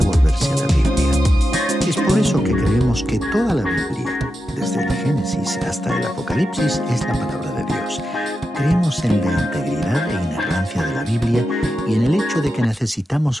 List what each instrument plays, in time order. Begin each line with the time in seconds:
Already playing: tine electric piano G#3 C4 D#4 F4 C5, violin section C5 F5 G#5 D#6
0.01 fingered electric bass F2, muted clean electric guitar stroke, tambourine, high conga, cabasa
0.13 fingered electric bass C#2, violin section C#4 C6 D#6, kick, closed hi-hat, tambourine, muted conga, cabasa
0.29 closed hi-hat, cabasa
0.40 fingered electric bass C#3, muted clean electric guitar stroke, open hi-hat, tambourine, muted conga, high conga, low conga
0.56 muted clean electric guitar stroke, closed hi-hat, tambourine, cabasa
0.68 muted clean electric guitar stroke, kick, snare, closed hi-hat, tambourine, cabasa
0.84 tine electric piano G#3 C#4 D#4 F4 C5, closed hi-hat, muted conga, high conga, cabasa
0.97 fingered electric bass C#2, open hi-hat, tambourine
1.13 closed hi-hat, tambourine, muted conga, cabasa
1.25 kick, closed hi-hat, tambourine, cabasa
1.41 open hi-hat, cabasa
1.52 clean electric guitar D#4 F4 C#5, open hi-hat, tambourine, muted conga
1.69 tine electric piano G#3 C#4 D#4 F4 C5, closed hi-hat, tambourine, cabasa
1.81 snare, closed hi-hat, tambourine, muted conga, cabasa
1.96 tine electric piano G#3 C#4 D#4 F4 C5, clean electric guitar D#4 F4 C5, closed hi-hat, high tom, cabasa
2.08 fingered electric bass C#3, tine electric piano F#3 A#3 C#4 D#4 G#4, open hi-hat, mid tom, tambourine
2.24 muted clean electric guitar stroke, closed hi-hat, mid tom, tambourine, muted conga, high conga, cabasa
2.36 tine electric piano G#3 C#4 D#4 F#4 A#4, violin section G#4 F#5 A#5 C#6, muted clean electric guitar stroke, tambourine, impact, muted conga
2.52 clean electric guitar C#4 F#4 G#4 A#4
2.65 tambourine, high conga, low conga
2.81 tambourine, muted conga
2.93 tambourine
3.08 muted conga, high conga
3.20 clean electric guitar C#4 F#4 G#4 A#4, tambourine
3.37 tambourine
3.49 tambourine, muted conga
3.64 clean electric guitar C#4 F#4 G#4 A#4
3.77 tambourine, muted conga
3.93 tambourine
4.05 clean electric guitar C#4 F#4 G#4 A#4, tambourine
4.21 muted conga, low conga
4.34 tambourine
4.48 muted clean electric guitar stroke, tambourine, muted conga, high conga
4.60 tine electric piano F#3 G#3 C#4 A#4 F5, violin section C#5 F5 A#5, muted clean electric guitar stroke, tambourine
4.76 clean electric guitar F4 F#4 A#4
4.90 tambourine, muted conga, high conga, low conga
5.05 tambourine
5.17 tambourine, muted conga
5.33 high conga
5.45 clean electric guitar F4 F#4 A#4, tambourine
5.61 tambourine, muted conga
5.74 tambourine
5.89 clean electric guitar F4 F#4 C#5, muted conga
6.02 tambourine
6.18 tambourine
6.29 clean electric guitar F4 F#4 A#4, tambourine, muted conga
6.57 tine electric piano G#3 C4 D#4 F4 C5, clean electric guitar D#4 F4 G#4, violin section F4 C5 D#5 G#5, tambourine, muted conga
6.74 tambourine, high conga
6.86 tambourine
7.00 clean electric guitar D#4 F4 G#4, muted conga
7.14 tambourine, high conga, low conga
7.29 tambourine, muted conga
7.42 tambourine
7.58 high conga
7.69 clean electric guitar D#4 F4 G#4, tambourine, muted conga
7.86 tambourine
7.98 tambourine, muted conga
8.13 clean electric guitar D#4 F4 G#4
8.26 tambourine
8.42 tambourine, muted conga
8.54 clean electric guitar D#4 F4 G#4, tambourine
8.71 muted conga, low conga
8.83 tambourine
8.98 muted clean electric guitar stroke, tambourine, high conga
9.10 tine electric piano G#3 C#4 D#4 F4 C5, violin section C#4 F5, muted clean electric guitar stroke, tambourine, muted conga
9.25 clean electric guitar C#4 D#4 F4 C5
9.37 tambourine, muted conga, high conga, low conga
9.54 tambourine
9.67 tambourine
9.82 muted conga, high conga
9.94 clean electric guitar C#4 D#4 F4 C5, tambourine
10.10 tambourine, muted conga
10.22 tambourine
10.37 clean electric guitar C#4 D#4 F4 C5
10.51 tambourine, muted conga
10.66 tambourine
10.78 clean electric guitar C#4 D#4 F4 C5, tambourine, muted conga
11.06 tambourine
11.21 muted clean electric guitar stroke, tambourine, muted conga, high conga
11.33 tine electric piano G#3 C#4 D#4 F#4 A#4, violin section G#3 C#5 A#5, muted clean electric guitar stroke, tambourine, muted conga
11.49 clean electric guitar C#4 F#4 G#4 A#4
11.63 tambourine, high conga, low conga
11.78 tambourine, muted conga
11.91 tambourine
12.06 muted conga, high conga
12.17 clean electric guitar C#4 F#4 G#4 A#4, tambourine
12.35 tambourine
12.47 tambourine, muted conga
12.61 clean electric guitar C#4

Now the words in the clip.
volverse a la Biblia. Es por eso que creemos que toda la Biblia, desde el Génesis hasta el Apocalipsis, es la palabra de Dios. Creemos en la integridad e inerrancia de la Biblia y en el hecho de que necesitamos